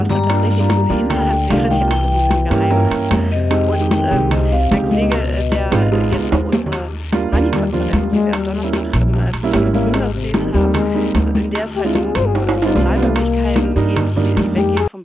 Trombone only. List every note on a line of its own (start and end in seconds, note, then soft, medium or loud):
0.10 0.47 G3 loud
0.49 1.06 G3 medium
1.11 1.48 D3 medium
1.51 1.69 D3 medium
1.71 1.79 D#3 medium
1.91 3.07 E3 medium
3.32 3.69 C3 medium
3.72 3.91 D#3 medium
3.93 4.29 D#3 medium
4.32 4.51 C3 medium
4.52 4.89 C3 medium
4.92 6.28 B2 medium
7.53 7.71 G3 medium
7.72 7.95 F3 medium
7.93 8.15 G3 medium
8.13 8.34 G#3 loud
8.33 8.73 G3 medium
9.73 9.96 A#3 medium
9.94 10.13 G#3 medium
10.14 10.36 C3 medium
10.34 10.53 D#3 medium
10.54 10.75 G3 loud
10.74 11.15 G#3 medium
11.75 11.87 G4 medium
11.85 11.97 E4 medium
11.95 12.07 F4 medium
12.06 12.17 G#4 medium
12.16 12.28 C5 loud
12.26 12.37 G#4 medium
12.35 12.47 G4 medium
12.45 12.58 F#4 medium
12.56 12.68 F4 medium
12.66 12.77 D#4 medium
12.76 12.87 D4 medium
12.85 12.97 C4 medium
12.96 13.07 B3 medium
13.06 13.18 A3 medium
13.17 13.77 A#3 medium
14.57 14.79 G4 medium
14.78 14.88 G#4 loud